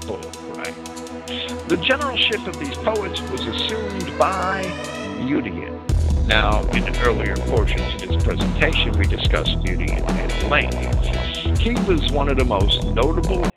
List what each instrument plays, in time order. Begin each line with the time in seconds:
Already playing: string section E2 E3 B3, riser
0.02 closed hi-hat
0.23 closed hi-hat
0.33 closed hi-hat
0.55 closed hi-hat
0.65 open hi-hat
0.86 closed hi-hat
0.96 shaker
1.07 closed hi-hat
1.28 closed hi-hat
1.49 open hi-hat, shaker
1.59 closed hi-hat
1.70 closed hi-hat
1.91 closed hi-hat
2.01 closed hi-hat, shaker
2.22 closed hi-hat
2.33 open hi-hat
2.54 string section D3, closed hi-hat
2.64 shaker
2.75 closed hi-hat
2.96 closed hi-hat
3.17 open hi-hat, shaker
3.27 closed hi-hat
3.37 closed hi-hat
3.58 closed hi-hat
3.69 closed hi-hat
3.90 closed hi-hat
4.00 open hi-hat
4.21 closed hi-hat
4.32 shaker
4.42 closed hi-hat
4.63 closed hi-hat
4.84 open hi-hat, shaker
4.95 closed hi-hat
5.89 wobble bass E1, string section E3 B3 B4, kick, closed hi-hat, crash, sub drop
6.00 shaker
6.10 wobble bass E1, closed hi-hat
6.31 closed hi-hat
6.52 wobble bass G1, closed hi-hat, shaker
6.63 wobble bass E1, closed hi-hat
6.73 snare, clap, closed hi-hat
6.94 distorted electric guitar E4 B4 E5, closed hi-hat, shaker
7.05 wobble bass B1, closed hi-hat
7.26 closed hi-hat
7.36 open hi-hat
7.47 shaker
7.57 kick, closed hi-hat
7.68 shaker
7.78 distorted electric guitar E4 B4 E5, closed hi-hat
7.99 closed hi-hat
8.10 wobble bass E2
8.20 kick, closed hi-hat, shaker
8.31 wobble bass F1, closed hi-hat
8.41 snare, clap, closed hi-hat
8.52 wobble bass E1
8.62 closed hi-hat, zap
8.73 closed hi-hat
8.94 wobble bass E2, closed hi-hat
9.04 kick, open hi-hat
9.15 wobble bass E1
9.25 wobble bass E1, string section E5, kick, closed hi-hat
9.36 shaker
9.46 wobble bass E1, closed hi-hat
9.67 closed hi-hat
9.88 wobble bass G1, closed hi-hat, shaker
9.99 wobble bass E1, closed hi-hat
10.09 snare, clap, closed hi-hat
10.29 distorted electric guitar E4 B4 E5, closed hi-hat, shaker
10.40 wobble bass B1, closed hi-hat
10.61 closed hi-hat
10.72 open hi-hat
10.82 shaker
10.93 kick, closed hi-hat
11.03 shaker
11.13 distorted electric guitar E4 B4 E5, closed hi-hat
11.35 closed hi-hat
11.45 wobble bass E2
11.56 kick, closed hi-hat, shaker
11.66 closed hi-hat
11.77 snare, clap, closed hi-hat
11.87 wobble bass E1
11.98 closed hi-hat
12.08 closed hi-hat
12.29 closed hi-hat
12.40 kick, open hi-hat
12.61 wobble bass E1, string section B4, kick, closed hi-hat
12.71 shaker
12.82 wobble bass E1, closed hi-hat
13.03 closed hi-hat
13.24 wobble bass G1, closed hi-hat, shaker
13.34 wobble bass E1, closed hi-hat
13.45 snare, clap, closed hi-hat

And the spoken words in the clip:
book, right? The generalship of these poets was assumed by Mutian. Now, in earlier portions of this presentation, we discussed Mutian at length. He was one of the most notable